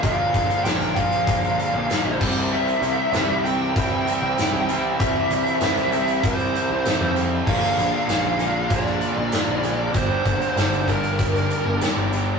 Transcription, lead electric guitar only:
X:1
M:4/4
L:1/8
Q:1/4=97
K:Cdor
V:1 name="Lead electric guitar"
f2 g f4 z | =e3 g4- g | =e4 c3 z | f4 d4 |
c3 B3 z2 |]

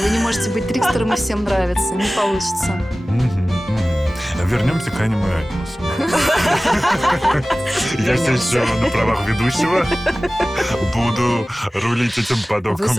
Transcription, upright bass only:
X:1
M:4/4
L:1/8
Q:"Swing" 1/4=208
K:F
V:1 name="Upright bass" clef=bass
D,,2 G,,,2 A,,,2 =B,,, z | C,,2 B,,,2 D,,2 E,,2 | F,,2 G,,2 A,,2 E,,2 | F,,,4 C,,4 |
B,,,4 F,,,4 | G,,,4 D,,4 | C,,4 G,,,4 | F,,4 C,,4 |
B,,,4 F,,,4 | C,,4 G,,,4 |]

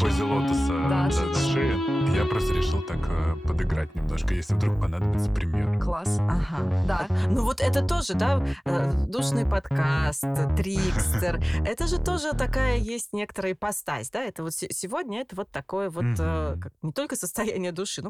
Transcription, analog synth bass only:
X:1
M:4/4
L:1/16
Q:1/4=115
K:D#phr
V:1 name="Analog synth bass" clef=bass
C,, z C, C, C,, z C, C, C,, z C, C, C,, z C, C, | D,, z D,,, D,,, D,, z D,,, D,,, D,, z D,,, D,,, D,, z D,,, D,,, | G,,, z G,, G,, G,,, z G,, G,, G,,, z G,, G,, G,,, z G,, G,, | F,,, z F,, F,, F,,, z F,, F,, F,,, z F,, F,, F,,, z F,, F,, |
C,, z C, C, C,, z C, C, C,, z C, C, C,, z C, C, | D,, z D,,, D,,, D,, z D,,, D,,, D,, z D,,, D,,, D,, z D,,, D,,, | G,,,2 z12 z2 |]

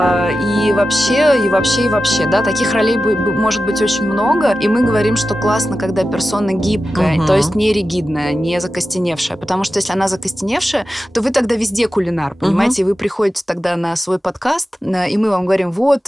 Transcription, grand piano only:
X:1
M:12/8
L:1/8
Q:3/8=37
K:Am
V:1 name="Grand piano"
[Aa]8- [Aa]3 z | z3 [EAc]8- [EAc] |]
V:2 name="Grand piano"
[A,,,A,,] [A,CE] [A,CE] [A,,,A,,] [A,CE] [A,CE] [A,,,A,,] [A,CE] [A,CE] [A,,,A,,] [A,CE] [A,CE] | [A,,,E,,]12 |]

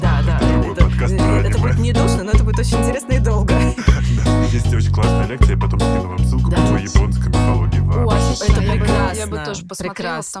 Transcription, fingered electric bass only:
X:1
M:4/4
L:1/16
Q:1/4=78
K:B
V:1 name="Fingered electric bass" clef=bass
B,,,2 A,,, z B,,,2 G,,,2 F,,,2 A,,, z A,,,3 z | B,,,2 A,,, z B,,,2 G,,,2 F,,,2 A,,, z A,,,3 z | B,,,2 A,,, z B,,,2 G,,,2 F,,,2 A,,, z A,,,3 z |]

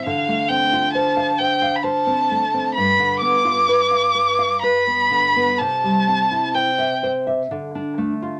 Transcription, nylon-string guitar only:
X:1
M:3/4
L:1/16
Q:1/4=64
K:Ddor
V:1 name="Nylon-string guitar"
D, A, C F c f c f c C A, C | G,, D, B, F B f B f B B, D, B, | C, G, C E c e c e D, D A, F |]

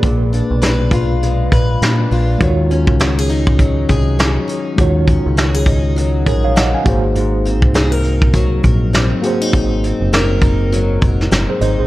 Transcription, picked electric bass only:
X:1
M:4/4
L:1/16
Q:"Swing 16ths" 1/4=101
K:Abmix
V:1 name="Picked electric bass" clef=bass
B,,,3 _C,,6- C,, B,,,2 B,,2 B,,,2 | E,,3 D,,6- D,, C,,4 z2 | E,,3 D,,6- D,, B,,,4 A,,,2- | A,,,3 C,,6- C,, B,,,4 z2 |
A,,,3 G,,,6- G,,, F,,,2 G,,, z A,,, B,,, |]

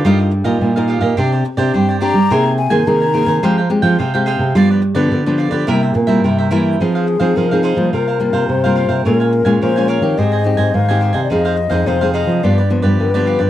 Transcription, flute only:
X:1
M:4/4
L:1/16
Q:1/4=107
K:Cm
V:1 name="Flute"
z12 g2 b2- | b2 a2 b6 z6 | z16 | [K:Fm] A4 B2 c2 B4 c4 |
B4 c2 d2 e4 f3- f/2 =d/2 | e4 c2 e2 =d4 =B4 |]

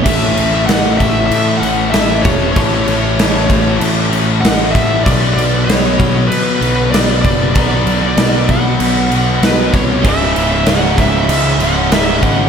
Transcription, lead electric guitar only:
X:1
M:4/4
L:1/8
Q:1/4=96
K:A
V:1 name="Lead electric guitar"
e2 f e e f e c | c4 z2 f e | d d c2 B2 d d- | d3 f3 B c |
e2 f e e f e f |]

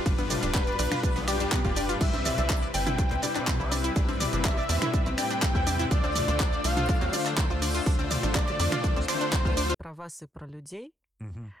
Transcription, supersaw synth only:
X:1
M:4/4
L:1/8
Q:1/4=123
K:Ddor
V:1 name="Supersaw synth"
[G,,G,DFB]3 [G,,G,DFB]2 [G,,G,DFB]3 | [C,G,CEB]3 [C,G,CEB]4- [C,G,CEB] | [C,G,CEB]3 [C,G,CEB]4- [C,G,CEB] | [D,A,DFc]3 [D,A,DFc]4- [D,A,DFc] |
[D,A,DFc]3 [D,A,DFc]2 [D,A,DFc]3 |]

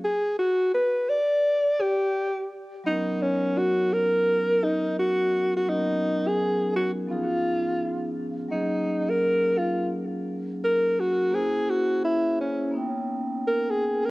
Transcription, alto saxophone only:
X:1
M:4/4
L:1/16
Q:"Swing 16ths" 1/4=85
K:F#
V:1 name="Alto saxophone"
G2 F2 B2 =d4 =G4 z2 | D2 C2 F2 A4 D2 F3 F | D3 G3 F2 E6 z2 | D3 A3 E2 z4 A2 F2 |
G2 F2 =E2 C2 z4 A G2 A |]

